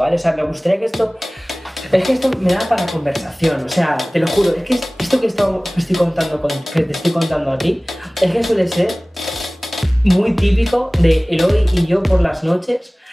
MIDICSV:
0, 0, Header, 1, 2, 480
1, 0, Start_track
1, 0, Tempo, 555556
1, 813, Time_signature, 4, 2, 24, 8
1, 10581, End_track
2, 0, Start_track
2, 0, Title_t, "Drums"
2, 810, Note_on_c, 9, 36, 105
2, 810, Note_on_c, 9, 42, 80
2, 897, Note_off_c, 9, 36, 0
2, 897, Note_off_c, 9, 42, 0
2, 1054, Note_on_c, 9, 42, 79
2, 1140, Note_off_c, 9, 42, 0
2, 1292, Note_on_c, 9, 42, 83
2, 1378, Note_off_c, 9, 42, 0
2, 1526, Note_on_c, 9, 42, 66
2, 1612, Note_off_c, 9, 42, 0
2, 1770, Note_on_c, 9, 42, 77
2, 1856, Note_off_c, 9, 42, 0
2, 1920, Note_on_c, 9, 42, 51
2, 2006, Note_off_c, 9, 42, 0
2, 2010, Note_on_c, 9, 36, 97
2, 2096, Note_off_c, 9, 36, 0
2, 2154, Note_on_c, 9, 42, 68
2, 2240, Note_off_c, 9, 42, 0
2, 2250, Note_on_c, 9, 42, 78
2, 2336, Note_off_c, 9, 42, 0
2, 2402, Note_on_c, 9, 42, 80
2, 2489, Note_off_c, 9, 42, 0
2, 2489, Note_on_c, 9, 42, 73
2, 2575, Note_off_c, 9, 42, 0
2, 2724, Note_on_c, 9, 42, 87
2, 2729, Note_on_c, 9, 36, 112
2, 2811, Note_off_c, 9, 42, 0
2, 2815, Note_off_c, 9, 36, 0
2, 2970, Note_on_c, 9, 42, 71
2, 3057, Note_off_c, 9, 42, 0
2, 3209, Note_on_c, 9, 42, 76
2, 3295, Note_off_c, 9, 42, 0
2, 3451, Note_on_c, 9, 42, 83
2, 3538, Note_off_c, 9, 42, 0
2, 3688, Note_on_c, 9, 42, 84
2, 3714, Note_off_c, 9, 42, 0
2, 3714, Note_on_c, 9, 42, 71
2, 3738, Note_off_c, 9, 42, 0
2, 3738, Note_on_c, 9, 42, 60
2, 3761, Note_off_c, 9, 42, 0
2, 3761, Note_on_c, 9, 42, 49
2, 3765, Note_off_c, 9, 42, 0
2, 3765, Note_on_c, 9, 42, 42
2, 3809, Note_off_c, 9, 42, 0
2, 3809, Note_on_c, 9, 42, 33
2, 3836, Note_off_c, 9, 42, 0
2, 3836, Note_on_c, 9, 42, 52
2, 3923, Note_off_c, 9, 42, 0
2, 4076, Note_on_c, 9, 42, 74
2, 4163, Note_off_c, 9, 42, 0
2, 4168, Note_on_c, 9, 42, 90
2, 4254, Note_off_c, 9, 42, 0
2, 4317, Note_on_c, 9, 36, 104
2, 4318, Note_on_c, 9, 42, 70
2, 4404, Note_off_c, 9, 36, 0
2, 4405, Note_off_c, 9, 42, 0
2, 4410, Note_on_c, 9, 42, 76
2, 4497, Note_off_c, 9, 42, 0
2, 4651, Note_on_c, 9, 36, 116
2, 4652, Note_on_c, 9, 42, 84
2, 4737, Note_off_c, 9, 36, 0
2, 4738, Note_off_c, 9, 42, 0
2, 4887, Note_on_c, 9, 42, 73
2, 4973, Note_off_c, 9, 42, 0
2, 5135, Note_on_c, 9, 42, 75
2, 5221, Note_off_c, 9, 42, 0
2, 5362, Note_on_c, 9, 42, 67
2, 5449, Note_off_c, 9, 42, 0
2, 5613, Note_on_c, 9, 42, 84
2, 5700, Note_off_c, 9, 42, 0
2, 5757, Note_on_c, 9, 42, 49
2, 5843, Note_off_c, 9, 42, 0
2, 5853, Note_on_c, 9, 36, 105
2, 5939, Note_off_c, 9, 36, 0
2, 5997, Note_on_c, 9, 42, 73
2, 6084, Note_off_c, 9, 42, 0
2, 6091, Note_on_c, 9, 42, 82
2, 6177, Note_off_c, 9, 42, 0
2, 6233, Note_on_c, 9, 42, 78
2, 6320, Note_off_c, 9, 42, 0
2, 6569, Note_on_c, 9, 42, 76
2, 6572, Note_on_c, 9, 36, 115
2, 6655, Note_off_c, 9, 42, 0
2, 6659, Note_off_c, 9, 36, 0
2, 6813, Note_on_c, 9, 42, 71
2, 6899, Note_off_c, 9, 42, 0
2, 7056, Note_on_c, 9, 42, 82
2, 7143, Note_off_c, 9, 42, 0
2, 7291, Note_on_c, 9, 42, 76
2, 7378, Note_off_c, 9, 42, 0
2, 7532, Note_on_c, 9, 42, 78
2, 7618, Note_off_c, 9, 42, 0
2, 7683, Note_on_c, 9, 42, 49
2, 7769, Note_off_c, 9, 42, 0
2, 7918, Note_on_c, 9, 42, 30
2, 7940, Note_off_c, 9, 42, 0
2, 7940, Note_on_c, 9, 42, 36
2, 7963, Note_off_c, 9, 42, 0
2, 7963, Note_on_c, 9, 42, 41
2, 7985, Note_off_c, 9, 42, 0
2, 7985, Note_on_c, 9, 42, 44
2, 8010, Note_off_c, 9, 42, 0
2, 8010, Note_on_c, 9, 42, 48
2, 8015, Note_off_c, 9, 42, 0
2, 8015, Note_on_c, 9, 42, 85
2, 8048, Note_off_c, 9, 42, 0
2, 8048, Note_on_c, 9, 42, 51
2, 8085, Note_off_c, 9, 42, 0
2, 8085, Note_on_c, 9, 42, 56
2, 8123, Note_off_c, 9, 42, 0
2, 8123, Note_on_c, 9, 42, 60
2, 8155, Note_off_c, 9, 42, 0
2, 8155, Note_on_c, 9, 42, 67
2, 8241, Note_off_c, 9, 42, 0
2, 8320, Note_on_c, 9, 42, 65
2, 8403, Note_off_c, 9, 42, 0
2, 8403, Note_on_c, 9, 42, 71
2, 8447, Note_off_c, 9, 42, 0
2, 8447, Note_on_c, 9, 42, 89
2, 8490, Note_on_c, 9, 36, 95
2, 8494, Note_off_c, 9, 42, 0
2, 8494, Note_on_c, 9, 42, 95
2, 8496, Note_on_c, 9, 38, 45
2, 8576, Note_off_c, 9, 36, 0
2, 8580, Note_off_c, 9, 42, 0
2, 8583, Note_off_c, 9, 38, 0
2, 8729, Note_on_c, 9, 42, 82
2, 8815, Note_off_c, 9, 42, 0
2, 8968, Note_on_c, 9, 38, 48
2, 8970, Note_on_c, 9, 36, 93
2, 8975, Note_on_c, 9, 42, 84
2, 9055, Note_off_c, 9, 38, 0
2, 9057, Note_off_c, 9, 36, 0
2, 9061, Note_off_c, 9, 42, 0
2, 9212, Note_on_c, 9, 42, 72
2, 9298, Note_off_c, 9, 42, 0
2, 9451, Note_on_c, 9, 36, 96
2, 9451, Note_on_c, 9, 38, 54
2, 9452, Note_on_c, 9, 42, 81
2, 9537, Note_off_c, 9, 36, 0
2, 9538, Note_off_c, 9, 38, 0
2, 9539, Note_off_c, 9, 42, 0
2, 9599, Note_on_c, 9, 42, 51
2, 9686, Note_off_c, 9, 42, 0
2, 9841, Note_on_c, 9, 42, 79
2, 9928, Note_off_c, 9, 42, 0
2, 9930, Note_on_c, 9, 38, 56
2, 9931, Note_on_c, 9, 36, 97
2, 9934, Note_on_c, 9, 42, 88
2, 10016, Note_off_c, 9, 38, 0
2, 10018, Note_off_c, 9, 36, 0
2, 10020, Note_off_c, 9, 42, 0
2, 10085, Note_on_c, 9, 42, 72
2, 10167, Note_off_c, 9, 42, 0
2, 10167, Note_on_c, 9, 42, 78
2, 10254, Note_off_c, 9, 42, 0
2, 10411, Note_on_c, 9, 36, 96
2, 10411, Note_on_c, 9, 38, 64
2, 10418, Note_on_c, 9, 42, 88
2, 10497, Note_off_c, 9, 38, 0
2, 10498, Note_off_c, 9, 36, 0
2, 10505, Note_off_c, 9, 42, 0
2, 10581, End_track
0, 0, End_of_file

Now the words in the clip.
¿vale? O sea, me gustaría que esto... Es que esto me da para conversación, o sea, te lo juro, es que esto que, contando que te estoy contando a ti, es que suele ser muy típico de Eloy y yo por las noches